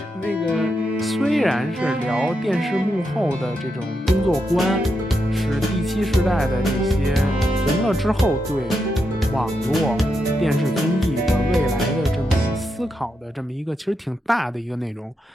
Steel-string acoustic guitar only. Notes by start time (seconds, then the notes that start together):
Already playing: A2
0.22 E4
0.48 A3
0.99 A2
1.25 A4
1.51 A3
1.76 D3
2.01 D3
2.27 E4
2.53 A3
3.05 D3
3.31 A4
3.56 A3
3.81 D4
4.07 A2
4.33 E4
4.59 A3
5.11 A2
5.37 A4
5.62 A3
5.88 C4
6.13 G3
6.40 G4
6.65 D4
7.16 G3
7.42 C5
7.67 D4
7.93 D4
8.19 A2
8.45 E4
8.71 A3
9.22 A2
9.48 A4
9.74 A3
10.00 D3
10.26 D3
10.51 E4
10.78 A3
11.28 G3
11.54 B4
11.80 D4
12.06 D4
12.31 A2 E3 A3 C#4 E4 A4